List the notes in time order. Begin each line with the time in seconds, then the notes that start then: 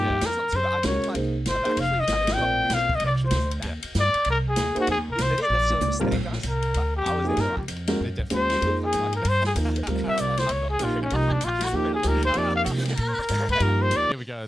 Already playing: G2 G4
0.10 kick
0.21 F2, snare, hi-hat pedal, ride
0.26 A#4
0.52 F#2 C5, ride
0.83 C#2 G#3 C#4 F#4 A#4 C#5, snare, hi-hat pedal, ride
1.03 muted upright bass stroke, ride
1.14 C2 A#3 D#4 G#4 C5, ride
1.46 G#1 C5, snare, hi-hat pedal, ride
1.65 A#3 D#4 G#4 C5, muted upright bass stroke, ride
1.77 F1 F5, ride
2.00 D#5
2.07 G#1, snare, hi-hat pedal, ride
2.27 snare, ride
2.33 G5
2.37 A#1 C4 F4 A#4 D5
2.70 B1, snare, hi-hat pedal, ride
2.74 F5
2.89 kick
2.95 D#5
3.00 C2, ride
3.06 D5
3.26 C5
3.31 D2, snare, hi-hat pedal, ride
3.51 ride
3.62 D#2, ride
3.82 muted upright bass stroke, ride
3.94 G2, snare, hi-hat pedal
3.99 D5
4.14 muted upright bass stroke, ride
4.25 C2, ride
4.30 A#4
4.49 G#4
4.56 D#2, snare, hi-hat pedal, ride
4.75 A#3 D#4 G#4 C5, muted upright bass stroke, ride
4.80 F#4
4.87 F2 G#4, ride
4.98 D#2
5.08 C2 A#4
5.18 C2 C5, snare, hi-hat pedal, ride
5.38 muted upright bass stroke, ride
5.42 D5
5.50 A#1
5.70 high tom
5.80 C#2, hi-hat pedal, high tom
5.99 D#2 G3 C4 F4 A#4, floor tom
6.12 A#1, kick, crash
6.32 snare
6.43 C2, hi-hat pedal, ride
6.48 A#4
6.62 ride
6.74 D2, ride
6.96 G4
7.06 F2, hi-hat pedal, ride
7.24 F3 A#3 D#4 G4 G#4
7.37 G2 A#4, snare, ride
7.48 F2
7.57 C#2 G4, kick
7.68 F2, hi-hat pedal, ride
7.87 G#3 C#4 F#4 A#4, snare, ride
8.00 F#2
8.19 kick
8.30 D#2 G#3 C#4 F#4 C5, hi-hat pedal, ride
8.34 C5
8.50 snare, ride
8.61 F2 F3 A#3 D#4 G#4, ride
8.85 G#4
8.93 G#2, hi-hat pedal, ride
9.13 A#4, ride
9.25 G2 C5, ride
9.44 G#4, snare
9.55 D#2 F3 A#3 D#4 A#4, hi-hat pedal, ride
9.76 ride
9.87 D2 G3 C4 F4 A#4, ride
10.07 E5, muted upright bass stroke
10.17 C2 D5, hi-hat pedal, ride
10.37 C5, snare, ride
10.49 C#2 C#5, ride
10.70 G#4
10.79 A#1 F3 A#3 D#4 G4, hi-hat pedal, ride
10.83 F4
11.02 C#4
11.10 C2 F3 A#3 D#4 G4, ride
11.14 D#4
11.30 D4, kick
11.41 A#1 F4, hi-hat pedal, ride
11.61 F#4, snare, ride
11.73 D#2 F3 A#3 D#4 G4
11.94 G#4
12.03 D2 F3 A#3 D#4 G4, hi-hat pedal, ride
12.08 A#4
12.22 C5, ride
12.34 F2 F3 A#3 D#4 G4 D5, ride
12.55 F5
12.66 C3, hi-hat pedal, ride
12.77 snare
12.85 snare, ride
12.97 A#2 A#4, ride
13.19 muted upright bass stroke
13.28 G#2, hi-hat pedal, ride
13.49 B4, kick, ride
13.60 G2 F3 A#3 D#4 G4 A#4, ride
13.82 C5
13.91 D#2, hi-hat pedal, ride
13.96 D5